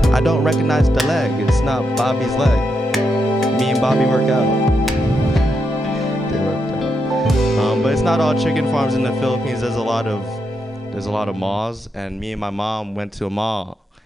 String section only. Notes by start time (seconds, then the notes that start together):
0.04 C4 A4 B4 E5 G5
3.91 D4 C5
7.30 C4 A4 B4 E5 G5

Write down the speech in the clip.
I don't recognize the leg. It's not Bobby's leg. me and Bobby work out. they worked out. Um, but it's not all chicken farms in the Philippines. There's a lot of there's a lot of malls, and me and my mom went to a mall,